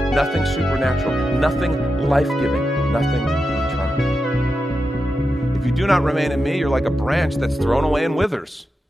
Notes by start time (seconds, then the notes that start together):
Already playing: F#1 C#4 F#4 G#4 A#4 C#5
0.12 F#5
0.35 F#1
0.59 F#1 E5
0.83 F#1 D#5
1.06 B1 B2 C#4 D#4 F#4 B4 C#5
1.31 B1
1.56 B1
1.80 B1
2.02 C#2 C#3 C#4 E4 G#4 B4
2.10 C#5
2.30 B4
2.40 C#2
2.54 C#5
2.76 C#2
3.00 C#2 F#5
3.24 D#2 E5
3.49 C#2
3.73 C#2
3.96 B1 B2 C#4 D#4 F#4 B4 C#5
4.23 B4
4.33 B1
4.70 B1
4.94 B1
5.18 C#2
5.42 B1
5.66 B1
5.89 C#2 C#3 C#4 E4 G#4 C#5
6.26 C#2
6.63 C#2
6.87 C#2
7.11 D#2
7.36 C#2
7.59 F#1 C#4 F#4 G#4 A#4
8.20 F#1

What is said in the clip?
Nothing supernatural, nothing life giving, nothing eternal. If you do not remain in me, you're like a branch that's thrown away and withers.